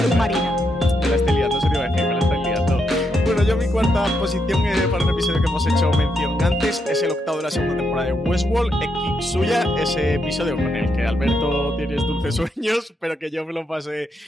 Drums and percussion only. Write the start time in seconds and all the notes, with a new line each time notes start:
0.00 snare, closed hi-hat
0.06 snare
0.12 kick, closed hi-hat
0.34 snare, clap, closed hi-hat
0.58 closed hi-hat
0.81 kick, closed hi-hat
1.04 snare, clap, closed hi-hat
1.28 kick, closed hi-hat
1.52 closed hi-hat
1.63 kick
1.74 closed hi-hat
1.98 closed hi-hat
2.21 kick, closed hi-hat
2.44 closed hi-hat
2.56 closed hi-hat
2.67 kick, closed hi-hat
2.90 snare, clap, closed hi-hat
3.14 kick, closed hi-hat
3.26 snare
3.37 kick, closed hi-hat
3.60 open hi-hat
3.84 kick, closed hi-hat
4.06 snare, clap, closed hi-hat
4.30 closed hi-hat
4.53 kick, closed hi-hat
4.76 snare, clap, closed hi-hat
5.00 kick, closed hi-hat
5.24 closed hi-hat
5.35 kick
5.46 closed hi-hat
5.70 closed hi-hat
5.93 kick, closed hi-hat
6.16 closed hi-hat
6.39 kick, closed hi-hat
6.62 snare, clap, closed hi-hat
6.71 closed hi-hat
6.78 closed hi-hat
6.86 closed hi-hat
7.10 closed hi-hat
7.33 closed hi-hat
7.40 closed hi-hat
7.48 closed hi-hat